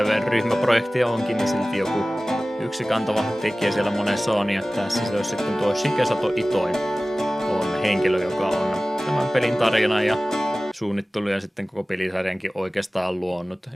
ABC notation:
X:1
M:4/4
L:1/16
Q:1/4=134
K:Dmix
V:1 name="Steel-string acoustic guitar"
[G,,D,G,B,DB]3 [G,B,DB] [G,,D,G,B,DB] [G,B,DB]4 [G,B,DB] [G,B,DB]2 [G,,D,G,B,DB]2 [G,B,DB] [G,B,DB] | [A,,E,A,CEA]3 [A,CEA] [A,,E,A,CEA] [A,CEA]4 [A,CEA] [A,CEA]2 [A,,E,A,CEA] [A,CEA] [=F,_B,D_B] [F,B,DB] | [_B,,D,=F,_B,D_B]2 [F,B,DB] [F,B,DB] [B,,D,F,B,DB] [F,B,DB]4 [F,B,DB] [F,B,DB]2 [B,,D,F,B,DB] [F,B,DB] [F,B,DB] [F,B,DB] | [D,A,DFA]2 [A,DFA]2 [D,A,DFA]2 [A,DFA] [DFA]2 [DFA] [A,DFA]2 [D,A,DFA]2 [A,DFA]2 |
[D,A,DFA]2 [A,DFA]2 [D,A,DFA]2 [A,DFA] [DFA]2 [DFA] [A,DFA]2 [D,A,DFA]2 [A,DFA]2 | [D,A,DFA]2 [A,DFA]2 [D,A,DFA]2 [A,DFA] [DFA]2 [DFA] [A,DFA]2 [D,A,DFA]2 [A,DFA]2 |]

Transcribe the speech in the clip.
ryhmäprojektia onkin, niin silti joku yksi kantava tekijä siellä monessa on, ja tässä se olisi sitten tuo Shikesato Itoi, on henkilö, joka on tämän pelin tarjana ja suunnittelu ja sitten koko pelisarjankin oikeastaan luonut.